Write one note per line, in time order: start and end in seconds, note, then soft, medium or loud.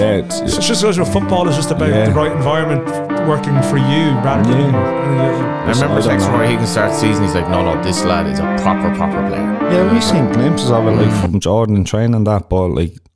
0.00 0.22 C2 medium
0.00 0.33 F3 medium
0.30 0.49 C2 medium
0.30 0.53 G3 medium
0.30 0.42 E4 medium
0.52 0.91 C2 medium
0.52 0.97 F3 medium
0.52 0.76 D4 medium
0.98 1.09 E2 medium
0.98 1.43 G3 medium
0.98 1.10 E4 medium
1.21 1.41 A2 medium
1.21 1.33 D4 medium
1.44 1.83 A#2 medium
1.44 2.17 F3 medium
1.44 1.68 D4 medium
1.91 2.11 A#2 medium
1.91 2.03 E4 medium
2.15 2.53 A#2 medium
2.15 2.88 E3 medium
2.15 2.39 D4 medium
2.62 2.72 D3 medium
2.62 2.74 E4 medium
2.86 3.05 G2 medium
2.86 3.08 D3 medium
2.86 2.98 D4 medium
3.07 3.29 A#2 medium
3.07 4.70 D3 medium
3.07 4.28 G3 medium
3.07 3.33 D4 medium
3.07 4.70 A4 medium
3.07 4.70 A#4 medium
3.56 3.75 A#2 medium
3.56 3.68 E4 medium
3.79 4.03 D4 medium
4.14 4.24 F2 medium
4.25 4.54 A2 medium
4.25 4.74 F3 loud
4.25 4.38 E4 medium
4.49 4.61 D4 medium
4.61 4.70 D3 medium
4.72 4.91 C3 medium
4.72 6.32 E3 medium
4.72 5.44 E3 loud
4.72 6.32 C4 medium
4.72 4.96 C4 medium
4.72 6.32 A#4 medium
5.18 5.37 C3 medium
5.18 5.30 E4 medium
5.41 5.67 D3 medium
5.41 5.64 D4 medium
5.65 6.11 C3 medium
5.76 5.85 G2 medium
5.88 6.16 A#2 medium
5.88 6.00 E4 medium
6.11 6.36 E3 medium
6.11 6.23 D4 medium
6.23 6.32 E3 medium
6.34 6.53 A#2 loud
6.34 7.96 D3 medium
6.34 6.80 F3 loud
6.34 6.57 D4 medium
6.34 7.95 A4 medium
6.34 7.95 A#4 medium
6.80 6.99 A#2 medium
6.80 7.46 D3 medium
6.80 6.92 E4 medium
7.03 7.27 D4 medium
7.39 7.48 F2 medium
7.49 7.78 A2 medium
7.49 7.76 E3 medium
7.49 7.61 E4 medium
7.73 7.96 F3 medium
7.73 7.85 D4 medium
7.85 7.94 A2 medium
7.96 8.16 G#2 medium
7.96 9.59 C3 medium
7.96 9.59 G3 medium
7.96 9.39 G3 loud
7.96 8.20 D#4 medium
7.96 9.59 G4 medium
8.43 8.62 G#2 medium
8.43 8.55 F4 medium
8.68 8.91 D#4 medium
9.02 9.12 D#3 medium
9.13 9.42 G2 medium
9.13 9.25 F4 medium
9.37 9.56 G#3 medium
9.37 9.49 D#4 medium
9.49 9.58 G#2 medium
9.54 9.62 A#3 medium
9.60 9.80 A#2 medium
9.60 11.23 D3 medium
9.60 10.10 A3 loud
9.60 11.23 A3 medium
9.60 9.84 D4 medium
9.60 11.23 A4 medium
10.07 10.27 A#2 medium
10.07 10.77 G3 medium
10.07 10.19 E4 medium
10.31 10.55 D4 medium
10.66 10.75 F2 medium
10.76 11.06 A2 medium
10.76 11.26 F3 loud
10.76 10.89 E4 medium
11.00 11.12 D4 medium
11.12 11.22 D3 medium
11.23 11.26 C4 medium